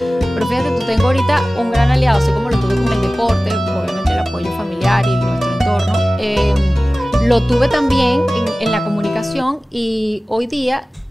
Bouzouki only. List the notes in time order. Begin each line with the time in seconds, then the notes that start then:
Already playing: B4
0.22 A#4
0.41 B4
0.80 A#4
1.00 C#5
1.18 B4
1.37 A#4
1.75 F#4
1.94 G4
2.14 A#4
2.53 G4
2.61 G4
2.70 G4
2.77 G4
2.86 G4
2.94 G4
3.03 G4
3.14 G4
3.29 D5
3.50 E5
3.88 D5
4.07 F#5
4.26 E5
4.84 D5
5.03 E5
5.41 D5
5.61 F#5
5.79 E5
5.88 F#5
5.94 E5
6.37 B4
6.56 C#5
6.94 B4
7.14 D5
7.32 C#5
7.52 B4
7.71 A#4
7.90 B4
8.28 C#5
8.47 D5
8.66 E5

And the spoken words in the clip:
Pero fíjate, tú tengo ahorita un gran aliado, así como lo tuve con el deporte, obviamente el apoyo familiar y el- nuestro entorno. eh, lo tuve también en, en la comunicación y hoy día